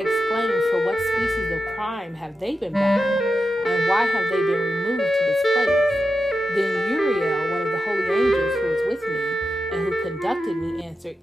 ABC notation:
X:1
M:3/4
L:1/16
Q:1/4=67
K:Aphr
V:1 name="Clarinet"
A2 B2 A4 z4 | G, c B2 A3 G A2 ^c2 | A d ^c2 A3 G A2 A2 | G c B2 A3 G A F E2 |]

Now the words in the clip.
exclaimed, For what species of crime have they been bound? And why have they been removed to this place? Then Uriel, one of the holy angels who was with me and who conducted me, answered,